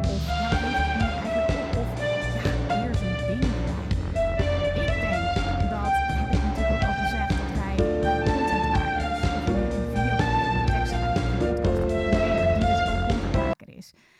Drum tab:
HH |x-x-x-x-x-x-x-x-|x-x-x-x-x-x-x-x-|x-x-x-x-x-x-x-x-|x-x-x-x-x-x-x-x-|
SD |----o-------o---|----o-------o---|----o-------o---|----o-------o---|
FT |----------------|-------o------o-|-------o------o-|--o----o------o-|
BD |o---o---o---o-o-|----o---o---o---|o---o---o---o-o-|----o---o---o---|

HH |x-x-x-x-x-x-x-x-|x-x-x-x-x-x-x-x-|x-x-x-x-x-x-x-x-|
SD |----o-------o---|----o-----o-o---|----o-------o---|
FT |--o----o------o-|-------o------o-|-------o------o-|
BD |o---o---o---o-o-|----o---o---o---|o---o---o---o-o-|